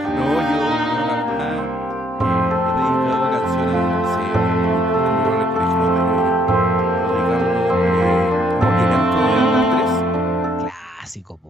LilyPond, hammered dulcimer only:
\new Staff \with { instrumentName = "Hammered dulcimer" } { \time 7/8 \key c \dorian \tempo 4 = 98 g'8 bes8 bes'8 bes8 g'8 c'8 g'8 | \key f \major c'8 a'8 c'8 a'8 c'8 f'8 c'8 | a'8 a8 a'8 a8 a'8 c'8 g'8 | c'8 g'8 c'8 g'8 c'8 f'8 d'8 |
a'8 a8 a'8 a8 a'8 d'8 a'8 | }